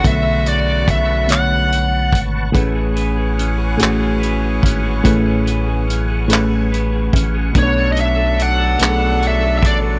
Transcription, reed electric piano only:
X:1
M:6/8
L:1/8
Q:3/8=48
K:A
V:1 name="Reed electric piano"
[B,,D,A,e]2 z [B,,D,A,c]2 z | [A,,CGB]2 z [A,,CFG]2 z | [A,,CGB]2 z [A,,CGB]2 z | [B,,A,DBc]2 z [B,,A,DGA]2 z |]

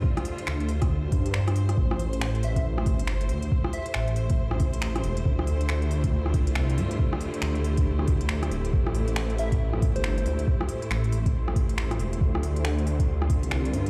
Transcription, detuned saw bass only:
X:1
M:4/4
L:1/16
Q:"Swing 16ths" 1/4=138
K:Dm
V:1 name="Detuned saw bass" clef=bass
z4 D,,6 G,,6 | A,,,8- A,,,3 G,,,3 D,,2 | z4 A,,,8- A,,,2 E,,,2 | D,,8- D,,3 C,,3 G,,2 |
z4 D,,8- D,,2 D,,,2 | A,,,8- A,,,3 G,,,3 D,,2 | z4 A,,,8- A,,,2 E,,,2 | D,,8- D,,3 C,,3 G,,2 |]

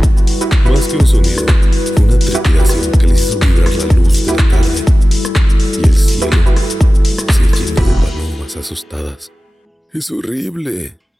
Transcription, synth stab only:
X:1
M:4/4
L:1/16
Q:"Swing 16ths" 1/4=124
K:Em
V:1 name="Synth stab"
z3 [EFGB]2 [EFGB] z8 z2 | z3 [EFGB]2 [EFGB]2 z8 z | z3 [EFGB]2 [EFGB] z8 z2 | z3 [EFGB]2 [EFGB]2 z8 z |
[EFGB]2 z12 z2 |]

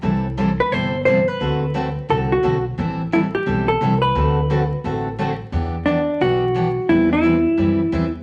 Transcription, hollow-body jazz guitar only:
X:1
M:4/4
L:1/8
Q:"Swing" 1/4=175
K:Dmix
V:1 name="Hollow-body jazz guitar"
z3 B c2 c B- | B4 A F2 z | z2 E G2 A2 B- | B6- B z |
z2 D2 F4 | E E6 z |]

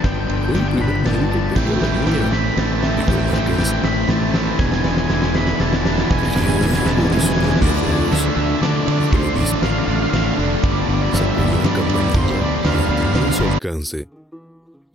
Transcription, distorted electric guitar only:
X:1
M:3/4
L:1/8
Q:1/4=119
K:Ddor
V:1 name="Distorted electric guitar" clef=bass
z6 | [A,,E,A,] [A,,E,A,] [A,,E,A,] [A,,E,A,] [A,,E,A,] [A,,E,A,] | [A,,E,A,] [A,,E,A,] [A,,E,A,] [A,,E,A,] [A,,E,A,] [A,,E,A,] | [E,,B,,E,] [E,,B,,E,] [E,,B,,E,] [E,,B,,E,] [E,,B,,E,] [E,,B,,E,] |
[E,,B,,E,] [E,,B,,E,] [E,,B,,E,] [E,,B,,E,] [E,,B,,E,] [E,,B,,E,] | [D,A,D] [D,A,D] [D,A,D] [D,A,D] [D,A,D] [D,A,D] | [D,A,D] [D,A,D] [D,A,D] [D,A,D] [D,A,D] [D,A,D] | [G,,D,G,] [G,,D,G,] [G,,D,G,] [G,,D,G,] [G,,D,G,] [G,,D,G,] |
[G,,D,G,] [G,,D,G,] [G,,D,G,] [G,,D,G,] [G,,D,G,] [G,,D,G,] |]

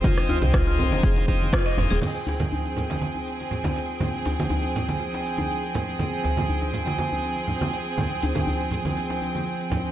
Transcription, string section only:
X:1
M:4/4
L:1/8
Q:"Swing 16ths" 1/4=121
K:Fm
V:1 name="String section"
[F,Ccg]8 | [F,CAg]8- | [F,CAg]8- | [F,CAg]8- |
[F,CAg]8 |]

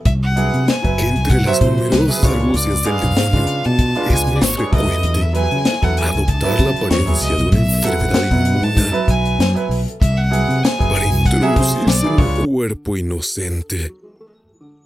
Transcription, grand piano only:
X:1
M:4/4
L:1/16
Q:"Swing 16ths" 1/4=96
K:G#phr
V:1 name="Grand piano"
z2 [F,B,EG]2 [EB] [F,B,EB]2 z [EB] [B,,F,E^B]3 z [F,=B,EG] [G,B,=D^E]2- | [G,B,=D^E] z [G,B,DG]2 [DG] [G,B,DE]2 z [DE] [G,B,DE]3 z [G,B,DG] [F,B,=EA]2- | [F,B,EA] z [F,B,EB]2 [EA] [F,B,EA]2 z [EG] [F,B,EB]3 z [F,B,EG]2 [EB] | z2 [F,B,EA]2 [EF] [F,B,EB]2 z [EA] [F,B,EB]3 z [F,B,EB]2 [EA] |
z2 [F,B,EG]2 [EG] [F,B,EG]2 z [EG] [B,,F,EG]3 z [F,B,EG] [G,B,=D^E]2 |]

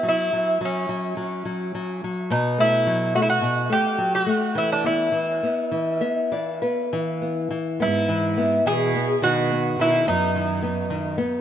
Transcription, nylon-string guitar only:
X:1
M:4/4
L:1/8
Q:1/4=105
K:Em
V:1 name="Nylon-string guitar" clef=bass
F, F, F, F, F, F, F, F, | B,, A, F, A, B,, A, F, A, | E, B, E, B, E, [B,e] [E,d] [B,B] | [K:E] E, B, E, B, E, B, E, B, |
D, B, D, B, D, B, D, B, |]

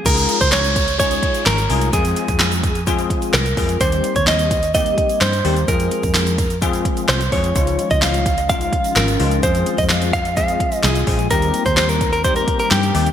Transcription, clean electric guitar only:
X:1
M:4/4
L:1/16
Q:1/4=128
K:Fm
V:1 name="Clean electric guitar"
B3 c d4 d4 B4 | A8 z4 B4 | c3 d e4 e4 c4 | B8 z4 c2 d2- |
d3 e f4 f4 B4 | c3 e f2 f2 f4 A4 | B3 c c B2 B c B2 B G4 |]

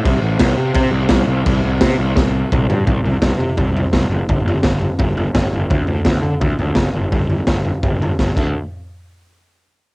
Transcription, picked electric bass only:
X:1
M:4/4
L:1/8
Q:1/4=169
K:Clyd
V:1 name="Picked electric bass" clef=bass
C,, A,,, C,, C, C, C,, C,, C,, | C,, C,, C, C,, C,,2 C,, G,, | C,, C,, C,, C, C,, C,, C,, F,,, | G,,, G,,, G,,,2 G,,, G,,, G,,, G,,, |
D,, D,, D,, D, D,, D,, F,,, G,,, | G,,, G,,, G,,,2 G,,, G,,, G,,, D,, | z8 |]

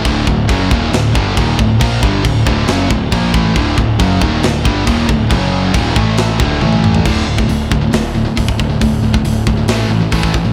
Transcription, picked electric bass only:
X:1
M:4/4
L:1/8
Q:1/4=137
K:none
V:1 name="Picked electric bass" clef=bass
D,,, D,,, ^F,,, _E,,, D,,, G,,, E,,, D,,, | _B,,, G,,, D,,, D,,, ^F,,, D,,, B,,, A,,, | D,,, D,,, ^F,,, _E,,, D,,, G,,, E,,, D,,, | ^F,,,2 _E,,, A,,,2 D,,, A,,,2 |
D,,, D,,, D,,, D,,, D,,,2 D,,, D,,, | D,,, D,,, D,,, D,,, A,,, A,,, A,,, A,,, |]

